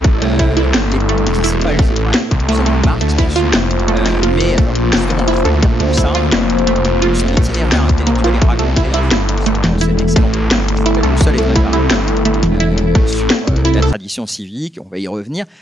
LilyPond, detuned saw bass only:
\new Staff \with { instrumentName = "Detuned saw bass" } { \clef bass \time 4/4 \key a \phrygian \tempo 4 = 172 a,,8 c,4. g,,4. e,,8~ | e,,4 a,,4 r8 c,4. | bes,,8 d,4. f,,4. f,,8~ | f,,4 r4 f,,4. d,8 |
bes,,8 d,4. f,,4. f,,8~ | f,,4 bes,,4 d,4. bes,,8 | a,,8 c,4. g,,4. r8 | r4 a,,4 g,,4. c,8 |
a,,8 c,4. g,,4. r8 | r4 a,,4 r2 | }